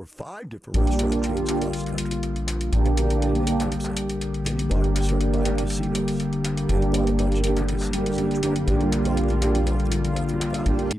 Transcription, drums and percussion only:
0.74 closed hi-hat, ride
0.87 closed hi-hat
0.99 snare, closed hi-hat, ride
1.12 closed hi-hat
1.24 closed hi-hat, ride
1.37 closed hi-hat
1.48 snare, closed hi-hat, ride
1.61 closed hi-hat, ride
1.73 closed hi-hat, ride
1.86 closed hi-hat, ride
1.98 closed hi-hat, ride
2.11 closed hi-hat
2.23 closed hi-hat, ride
2.36 closed hi-hat, ride
2.47 snare, closed hi-hat, ride
2.61 closed hi-hat
2.72 closed hi-hat, ride
2.85 closed hi-hat, ride
2.97 closed hi-hat, ride
3.10 closed hi-hat
3.22 closed hi-hat, ride
3.35 closed hi-hat
3.47 closed hi-hat, ride
3.60 snare, closed hi-hat
3.72 closed hi-hat, ride
3.84 snare, closed hi-hat
3.97 closed hi-hat, ride
4.09 closed hi-hat
4.21 closed hi-hat, ride
4.34 closed hi-hat
4.46 closed hi-hat, ride
4.59 closed hi-hat
4.71 closed hi-hat, ride
4.84 closed hi-hat
4.95 snare, closed hi-hat, ride
5.09 closed hi-hat
5.20 closed hi-hat, ride
5.34 closed hi-hat
5.44 snare, closed hi-hat, ride
5.58 closed hi-hat, ride
5.70 closed hi-hat, ride
5.82 closed hi-hat, ride
5.95 closed hi-hat, ride
6.08 closed hi-hat
6.20 closed hi-hat, ride
6.33 closed hi-hat, ride
6.44 snare, closed hi-hat, ride
6.57 closed hi-hat
6.69 closed hi-hat, ride
6.82 closed hi-hat, ride
6.94 closed hi-hat, ride
7.07 closed hi-hat
7.18 closed hi-hat, ride
7.32 closed hi-hat
7.43 closed hi-hat, ride
7.57 snare, closed hi-hat
7.68 closed hi-hat, ride
7.81 snare, closed hi-hat
7.93 closed hi-hat, ride
8.06 closed hi-hat
8.18 closed hi-hat, ride
8.31 closed hi-hat
8.43 closed hi-hat, ride
8.56 closed hi-hat
8.68 closed hi-hat, ride
8.81 closed hi-hat
8.92 snare, closed hi-hat, ride
9.05 closed hi-hat
9.16 closed hi-hat, ride
9.30 closed hi-hat
9.41 snare, closed hi-hat, ride
9.55 closed hi-hat, ride
9.66 closed hi-hat, ride
9.79 closed hi-hat, ride
9.92 closed hi-hat, ride
10.05 closed hi-hat
10.16 closed hi-hat, ride
10.29 closed hi-hat, ride
10.40 snare, closed hi-hat, ride
10.54 closed hi-hat
10.66 closed hi-hat, ride
10.79 closed hi-hat, ride

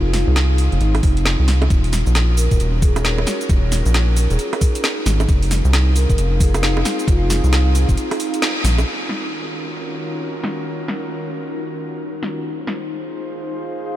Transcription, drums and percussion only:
0.14 snare, open hi-hat
0.36 snare, closed hi-hat
0.58 open hi-hat
0.72 closed hi-hat
0.81 closed hi-hat
0.95 open hi-hat, high bongo
1.03 kick, open hi-hat
1.17 closed hi-hat
1.25 snare, closed hi-hat
1.48 snare, open hi-hat
1.62 closed hi-hat, high bongo
1.70 kick, closed hi-hat, cabasa
1.84 open hi-hat
1.93 snare, open hi-hat, cabasa
2.07 cabasa
2.15 snare, closed hi-hat, cabasa
2.37 open hi-hat, cabasa
2.51 kick, closed hi-hat, cabasa
2.60 closed hi-hat, cabasa
2.82 kick, open hi-hat, cabasa
2.96 closed hi-hat, high bongo, cabasa
3.05 snare, closed hi-hat, cabasa
3.18 high bongo
3.27 snare, open hi-hat, cabasa
3.41 closed hi-hat, cabasa
3.49 kick, closed hi-hat, cabasa
3.72 snare, open hi-hat, cabasa
3.86 cabasa
3.94 snare, closed hi-hat, cabasa
4.17 open hi-hat, cabasa
4.31 closed hi-hat, cabasa
4.39 closed hi-hat, cabasa
4.53 open hi-hat, high bongo
4.61 kick, open hi-hat, cabasa
4.75 closed hi-hat, cabasa
4.84 snare, closed hi-hat, cabasa
5.06 snare, open hi-hat, cabasa
5.20 closed hi-hat, high bongo, cabasa
5.29 kick, closed hi-hat, cabasa
5.42 open hi-hat
5.51 snare, open hi-hat, cabasa
5.65 cabasa
5.73 snare, closed hi-hat, cabasa
5.96 open hi-hat, cabasa
6.10 kick, closed hi-hat, cabasa
6.18 closed hi-hat, cabasa
6.40 kick, open hi-hat, cabasa
6.54 closed hi-hat, high bongo, cabasa
6.63 snare, closed hi-hat, cabasa
6.77 high bongo
6.85 snare, open hi-hat, cabasa
6.99 closed hi-hat, cabasa
7.08 kick, closed hi-hat, cabasa
7.30 snare, open hi-hat, cabasa
7.44 cabasa
7.53 snare, closed hi-hat, cabasa
7.75 open hi-hat, cabasa
7.89 kick, closed hi-hat, cabasa
7.97 closed hi-hat, cabasa
8.11 open hi-hat, high bongo
8.20 open hi-hat, cabasa
8.34 closed hi-hat, cabasa
8.42 snare, closed hi-hat, cabasa
8.65 snare, open hi-hat, cabasa
8.79 closed hi-hat, high bongo, cabasa
8.87 crash
9.09 snare
10.44 snare
10.88 snare
12.23 snare
12.67 snare

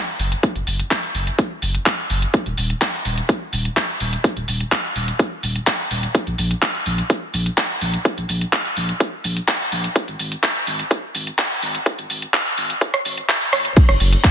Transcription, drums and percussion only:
0.19 open hi-hat
0.32 closed hi-hat
0.43 kick, closed hi-hat
0.56 closed hi-hat
0.67 open hi-hat
0.80 closed hi-hat
0.91 kick, clap, closed hi-hat
1.03 closed hi-hat
1.15 open hi-hat
1.27 closed hi-hat
1.39 kick, closed hi-hat
1.62 open hi-hat
1.75 closed hi-hat
1.86 kick, clap, closed hi-hat
2.10 open hi-hat
2.22 closed hi-hat
2.34 kick, closed hi-hat
2.46 closed hi-hat
2.58 open hi-hat
2.70 closed hi-hat
2.81 kick, clap, closed hi-hat
2.94 closed hi-hat
3.05 open hi-hat
3.18 closed hi-hat
3.29 kick, closed hi-hat
3.53 open hi-hat
3.65 closed hi-hat
3.77 kick, clap, closed hi-hat
4.00 open hi-hat
4.13 closed hi-hat
4.24 kick, closed hi-hat
4.37 closed hi-hat
4.48 open hi-hat
4.60 closed hi-hat
4.72 kick, clap, closed hi-hat
4.84 closed hi-hat
4.96 open hi-hat
5.08 closed hi-hat
5.19 kick, closed hi-hat
5.43 open hi-hat
5.56 closed hi-hat
5.67 kick, clap, closed hi-hat
5.91 open hi-hat
6.03 closed hi-hat
6.15 kick, closed hi-hat
6.27 closed hi-hat
6.38 open hi-hat
6.51 closed hi-hat
6.62 kick, clap, closed hi-hat
6.74 closed hi-hat
6.86 open hi-hat
6.98 closed hi-hat
7.10 kick, closed hi-hat
7.34 open hi-hat
7.46 closed hi-hat
7.57 kick, clap, closed hi-hat
7.81 open hi-hat
7.94 closed hi-hat
8.05 kick, closed hi-hat
8.18 closed hi-hat
8.29 open hi-hat
8.41 closed hi-hat
8.53 kick, clap, closed hi-hat
8.65 closed hi-hat
8.77 open hi-hat
8.89 closed hi-hat
9.00 kick, closed hi-hat
9.24 open hi-hat
9.37 closed hi-hat
9.48 kick, clap, closed hi-hat
9.72 open hi-hat
9.84 closed hi-hat
9.96 kick, closed hi-hat
10.08 closed hi-hat
10.19 open hi-hat
10.32 closed hi-hat
10.43 kick, clap, closed hi-hat
10.56 closed hi-hat
10.67 open hi-hat
10.79 closed hi-hat
10.91 kick, closed hi-hat
11.15 open hi-hat
11.27 closed hi-hat
11.38 kick, clap, closed hi-hat
11.62 open hi-hat
11.75 closed hi-hat
11.86 kick, closed hi-hat
11.98 closed hi-hat
12.10 open hi-hat
12.22 closed hi-hat
12.34 kick, clap, closed hi-hat
12.46 closed hi-hat
12.58 open hi-hat
12.70 closed hi-hat
12.81 kick, closed hi-hat
12.94 cross-stick, closed hi-hat
13.05 open hi-hat
13.18 closed hi-hat
13.29 kick, clap, closed hi-hat
13.41 closed hi-hat
13.53 cross-stick, open hi-hat
13.65 closed hi-hat
13.77 kick, closed hi-hat, crash, ride
13.89 cross-stick
14.00 open hi-hat, ride
14.13 closed hi-hat
14.24 kick, clap, closed hi-hat

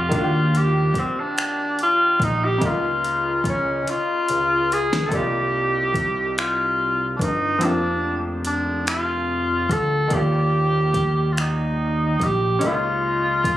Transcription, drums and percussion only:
0.11 kick, closed hi-hat
0.55 closed hi-hat
0.94 kick, closed hi-hat
1.38 finger snap, closed hi-hat
1.79 closed hi-hat
2.20 kick, closed hi-hat
2.61 kick, closed hi-hat
3.04 closed hi-hat
3.44 kick, closed hi-hat
3.87 closed hi-hat
4.29 closed hi-hat
4.72 closed hi-hat
4.93 snare
5.11 kick, closed hi-hat
5.94 kick, closed hi-hat
6.38 finger snap, closed hi-hat
7.19 kick, closed hi-hat
7.61 closed hi-hat
8.45 closed hi-hat
8.87 finger snap, closed hi-hat
9.69 kick, closed hi-hat
10.10 kick, closed hi-hat
10.94 kick, closed hi-hat
11.37 finger snap, closed hi-hat
12.20 kick, closed hi-hat
12.61 closed hi-hat
13.44 kick, closed hi-hat

